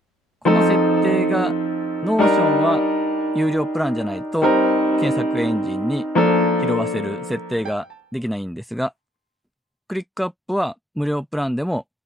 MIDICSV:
0, 0, Header, 1, 2, 480
1, 0, Start_track
1, 0, Key_signature, -2, "major"
1, 0, Tempo, 495868
1, 452, Time_signature, 4, 2, 24, 8
1, 9621, End_track
2, 0, Start_track
2, 0, Title_t, "Grand piano"
2, 0, Program_c, 0, 0
2, 438, Note_on_c, 0, 53, 65
2, 445, Note_on_c, 0, 60, 62
2, 453, Note_on_c, 0, 63, 61
2, 459, Note_on_c, 0, 69, 74
2, 608, Control_c, 0, 64, 127
2, 2091, Note_off_c, 0, 53, 0
2, 2095, Note_off_c, 0, 60, 0
2, 2099, Note_off_c, 0, 63, 0
2, 2102, Note_off_c, 0, 69, 0
2, 2117, Note_on_c, 0, 55, 68
2, 2127, Note_on_c, 0, 62, 61
2, 2134, Note_on_c, 0, 63, 64
2, 2143, Note_on_c, 0, 70, 76
2, 2144, Control_c, 0, 64, 0
2, 2337, Control_c, 0, 64, 127
2, 4006, Note_off_c, 0, 55, 0
2, 4011, Note_off_c, 0, 62, 0
2, 4014, Note_off_c, 0, 63, 0
2, 4019, Note_off_c, 0, 70, 0
2, 4277, Note_on_c, 0, 55, 65
2, 4286, Note_on_c, 0, 60, 60
2, 4293, Note_on_c, 0, 63, 61
2, 4300, Note_on_c, 0, 70, 74
2, 4305, Control_c, 0, 64, 0
2, 4471, Control_c, 0, 64, 127
2, 5931, Note_off_c, 0, 55, 0
2, 5935, Note_off_c, 0, 60, 0
2, 5939, Note_off_c, 0, 63, 0
2, 5942, Note_off_c, 0, 70, 0
2, 5956, Note_on_c, 0, 53, 67
2, 5964, Note_on_c, 0, 58, 62
2, 5975, Note_on_c, 0, 62, 65
2, 5982, Note_on_c, 0, 69, 77
2, 5984, Control_c, 0, 64, 0
2, 6143, Control_c, 0, 64, 127
2, 7409, Note_on_c, 0, 79, 69
2, 7633, Note_off_c, 0, 79, 0
2, 7648, Note_on_c, 0, 81, 65
2, 7845, Note_off_c, 0, 53, 0
2, 7850, Note_off_c, 0, 58, 0
2, 7855, Note_off_c, 0, 62, 0
2, 7859, Note_off_c, 0, 69, 0
2, 7873, Note_off_c, 0, 81, 0
2, 7891, Note_on_c, 0, 84, 66
2, 8115, Note_off_c, 0, 84, 0
2, 8143, Control_c, 0, 64, 0
2, 9621, End_track
0, 0, End_of_file